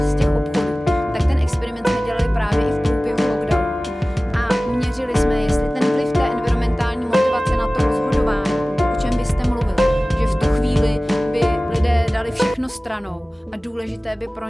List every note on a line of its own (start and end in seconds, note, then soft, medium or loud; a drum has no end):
0.00 0.41 G1 loud
0.00 0.19 D3 medium
0.21 0.54 D3 medium
0.21 kick loud
0.21 closed hi-hat medium
0.54 2.20 D3 medium
0.54 snare loud
0.54 closed hi-hat medium
0.86 2.52 F4 medium
0.86 kick medium
0.86 closed hi-hat medium
1.20 1.46 D2 loud
1.20 kick medium
1.20 closed hi-hat medium
1.53 kick medium
1.53 closed hi-hat medium
1.85 3.50 B4 medium
1.85 snare loud
1.85 closed hi-hat medium
2.19 2.46 G#1 loud
2.19 kick medium
2.19 closed hi-hat medium
2.52 2.83 D3 medium
2.52 kick loud
2.52 closed hi-hat loud
2.85 3.17 D3 medium
2.85 kick loud
2.85 closed hi-hat medium
3.18 4.83 D3 medium
3.18 snare loud
3.18 closed hi-hat medium
3.51 5.16 F4 medium
3.51 kick medium
3.51 closed hi-hat medium
3.84 closed hi-hat medium
4.02 kick medium
4.17 kick medium
4.17 closed hi-hat medium
4.34 kick medium
4.50 5.16 B4 medium
4.50 snare loud
4.50 closed hi-hat medium
4.83 kick medium
4.83 closed hi-hat medium
5.14 5.68 D1 loud
5.14 5.48 D3 medium
5.14 kick loud
5.14 closed hi-hat loud
5.49 5.79 D3 medium
5.49 kick loud
5.49 closed hi-hat medium
5.81 7.46 D3 medium
5.81 snare loud
5.81 closed hi-hat medium
6.15 7.80 F4 medium
6.15 kick medium
6.15 closed hi-hat medium
6.47 6.74 A1 loud
6.47 kick medium
6.47 closed hi-hat medium
6.81 kick medium
6.81 closed hi-hat medium
7.13 8.78 C5 loud
7.13 snare loud
7.13 closed hi-hat medium
7.47 7.73 D#1 medium
7.47 kick medium
7.47 closed hi-hat medium
7.78 8.11 D3 medium
7.78 kick loud
7.78 closed hi-hat loud
8.12 8.39 D1 loud
8.12 8.47 D3 medium
8.12 kick medium
8.12 closed hi-hat medium
8.45 10.12 D3 medium
8.45 snare loud
8.45 closed hi-hat medium
8.78 10.44 F4 medium
8.78 kick medium
8.78 closed hi-hat medium
8.97 9.49 F1 medium
9.12 closed hi-hat loud
9.29 kick medium
9.44 kick medium
9.44 closed hi-hat medium
9.61 9.74 D1 medium
9.61 kick medium
9.78 10.04 F1 medium
9.78 10.44 C5 medium
9.78 snare loud
9.78 closed hi-hat medium
10.10 10.37 G#1 loud
10.10 kick medium
10.10 closed hi-hat medium
10.41 10.96 G1 loud
10.41 10.74 D3 medium
10.41 kick loud
10.41 closed hi-hat loud
10.76 11.09 D3 medium
10.76 kick loud
10.76 closed hi-hat medium
11.09 12.54 D3 medium
11.09 snare loud
11.09 closed hi-hat medium
11.42 12.54 F4 medium
11.42 kick loud
11.42 closed hi-hat medium
11.75 12.01 D2 loud
11.75 kick medium
11.75 closed hi-hat loud
12.08 kick medium
12.08 closed hi-hat medium
12.39 12.54 B4 medium
12.39 snare loud
12.39 closed hi-hat medium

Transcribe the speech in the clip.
z těch obchodů, tak ten experiment jsme dělali právě i v průběhu lockdownu. A měřili jsme, jestli ten vliv té environmentální motivace na to rozhodování, to, o čem byste mluvil, že v tu chvíli by lidé dali všechno stranou a důležité by pro